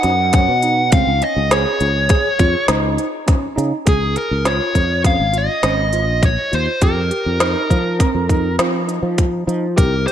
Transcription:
Already playing: D#4 F#5
0.03 F#2, snare, closed hi-hat
0.33 C#4 F#5, kick, snare, closed hi-hat
0.48 B2
0.62 D#4, closed hi-hat
0.92 C#2 C4 F5, kick, closed hi-hat
1.07 C#2
1.22 C#4 D#5, closed hi-hat
1.36 C#2
1.51 G#4 C#5, snare, closed hi-hat
1.80 C#2, closed hi-hat
2.09 G#4, kick, snare, closed hi-hat
2.39 F2 F4, kick, closed hi-hat
2.68 C#2 D#4, snare, closed hi-hat
2.98 closed hi-hat
3.27 C#4, kick, snare, closed hi-hat
3.56 C#3 D#4, closed hi-hat
3.86 C#2 G#4, kick, closed hi-hat
4.15 G#4 A#4, closed hi-hat
4.31 C#2
4.45 F4 C#5, snare, closed hi-hat
4.75 F2, kick, closed hi-hat
5.04 C#4 F5, kick, snare, closed hi-hat
5.19 G#1
5.33 F4, closed hi-hat
5.38 D#5
5.63 G#1 C#4, snare, closed hi-hat
5.93 F4, closed hi-hat
6.08 A#1
6.23 C#5, kick, closed hi-hat
6.52 D#2 F4 C5, closed hi-hat
6.81 F2 G4 A#4, kick, closed hi-hat
7.11 G4, closed hi-hat
7.26 F2
7.40 D#4, snare, closed hi-hat
7.70 F3, kick, closed hi-hat
7.99 C4, kick, snare, closed hi-hat
8.15 F2
8.29 D#4, kick, closed hi-hat
8.59 F3 C4, snare, closed hi-hat
8.88 D#4, closed hi-hat
9.03 F3
9.18 kick, closed hi-hat
9.47 F3 D#4, closed hi-hat
9.76 C2 G4 A#4, kick, closed hi-hat
10.07 G4 C5

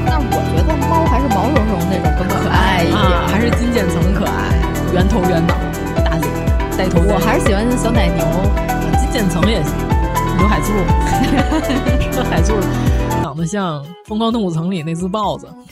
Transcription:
Already playing: E1 E4 G4 A4 B4 D5 E5 G5
0.06 B4 F#5, kick, shaker
0.20 E4 G4, shaker
0.32 E4 E5 G5, shaker
0.45 G4 B4, shaker
0.57 E4 B4, kick, shaker
0.69 E4 E5, low woodblock, shaker
0.81 B3 B4 A5, shaker
0.94 E4 G4, shaker
1.06 E4 A4 B5, kick, shaker
1.19 D4 G4, shaker
1.30 D4 B4 G5, shaker
1.43 B3 E5, shaker
1.55 B4, kick, cross-stick, shaker
1.67 E4 G4, shaker
1.80 E4 E5, shaker
1.92 G4 B4, shaker
2.04 E1 E4 A4 F#5, kick, shaker
2.17 E4 C5, shaker
2.29 B3 A4, low woodblock, shaker
2.41 E4 F#4, shaker
2.54 D4 A4, kick, shaker
2.67 D4 F#4, low woodblock, shaker
2.78 D4 A4, shaker
2.91 B3 C5 F#5, shaker
3.02 A4 B4 C5, kick, shaker
3.15 E4 F#4, shaker
3.27 D4 E5, shaker
3.40 F#4 B4, shaker
3.52 E4 A4, kick, cross-stick, shaker
3.64 E4 C5, shaker
3.75 B3 A4 B4, shaker
3.88 E4 F#4, shaker
4.01 E1 D4 A4, kick, shaker
4.13 D4 F#4, shaker
4.26 D4 G4, low woodblock, shaker
4.38 B3 B4, shaker
4.50 G4 B4, kick, shaker
4.62 E4 F#4, low woodblock, shaker
4.75 D4 E5, shaker
4.87 F#4 B4, shaker
4.99 E4 G4, kick, shaker
5.11 E4 B4, shaker
5.23 E4 G4 F#5, shaker
5.36 E4 F#4, shaker
5.48 D4 A4, kick, cross-stick, shaker
5.61 F#4 A4, shaker
5.73 E4 G4, shaker
5.85 D4 B4, shaker
5.96 E1 E4 E5, kick, shaker
6.10 E4 G4, shaker
6.22 B3 B4, low woodblock, shaker
6.35 E4 E5, shaker
6.47 A4 B4, kick, shaker
6.59 D4 G4, low woodblock, shaker
6.72 D4 E4, shaker
6.84 B3 G4 G5, shaker
6.96 B4, kick, shaker
7.09 E4 E5, shaker
7.21 B4 E5, shaker
7.34 G4 B4, shaker
7.46 E4, kick, cross-stick, shaker
7.58 E4 G4, shaker
7.70 B3 B4, shaker
7.83 E4 E5, shaker
7.94 A4 B4 D5, kick, shaker
8.07 D4 G4, shaker
8.19 D4 E4 E5, shaker
8.31 B3 G4, shaker
8.43 B4, kick, shaker
8.56 E4 E5, low woodblock, shaker
8.68 B4 E5 F#5, shaker
8.81 G4 B4, shaker
8.93 E4 G5, kick, shaker
9.05 E4 G4, shaker
9.17 B3 B4, shaker
9.30 E4 E5, shaker
9.42 A4 B4, kick, cross-stick, shaker
9.54 D4 G4, shaker
9.66 D4 E4, shaker
9.78 B3 G4, shaker
9.90 E1 A4 B4 A5, kick, shaker
10.02 E4 C5, shaker
10.15 A4 E5 B5, low woodblock, shaker
10.27 F#4 B4, shaker
10.39 D4 E4 C6, kick, shaker
10.52 E4 F#4, low woodblock, shaker
10.64 B3 A4, shaker
10.77 E4 C5 D5 F#5, shaker
10.88 A4 A5, kick, shaker
11.01 D4 F#4, shaker
11.12 D4 G5, shaker
11.25 B3 F#4, shaker
11.37 A4 B4 F#5, kick, cross-stick, shaker
11.50 E4 C5, shaker
11.61 A4 E5, shaker
11.75 F#4 B4, shaker
11.87 E1 D4 E4 D5, kick, shaker
12.00 E4 F#4, shaker
12.12 B3 G4, shaker
12.25 E4 B4, shaker
12.37 G4 A4, kick, shaker
12.49 D4 F#4, low woodblock, shaker
12.62 D4, shaker
12.74 B3 F#4, shaker
12.86 G4 B4, kick, shaker
12.99 E4 B4, shaker
13.10 D5 E5 A5, shaker

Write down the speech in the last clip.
但是我觉得猫还是毛茸茸那种更可爱一点，啊、还是金渐层可爱，圆头圆脑，大脸，呆头呆。我还是喜欢小奶牛啊，金渐层也行。刘海柱，说海柱长得像《疯狂动物城》里那只豹子。